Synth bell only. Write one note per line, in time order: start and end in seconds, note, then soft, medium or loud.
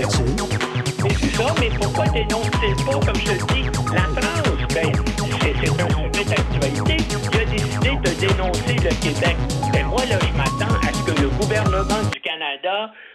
1.95 2.07 G#5 medium
2.54 2.68 B5 loud
3.87 3.94 D#6 medium
3.98 4.06 D#6 medium
9.63 9.75 G#5 medium
10.46 10.60 C#6 medium
10.70 10.84 C#6 medium
11.66 11.74 D#6 medium
11.79 11.86 D#6 medium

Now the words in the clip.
là-dessus. Mais c'est ça, mais pourquoi dénonce-t-il pas, comme je te dis, la France? Ben, c'est c'est un sujet d'actualité. Il a décidé de dénoncer le Québec. Ben moi, là, je m'attends à ce que le gouvernement du Canada,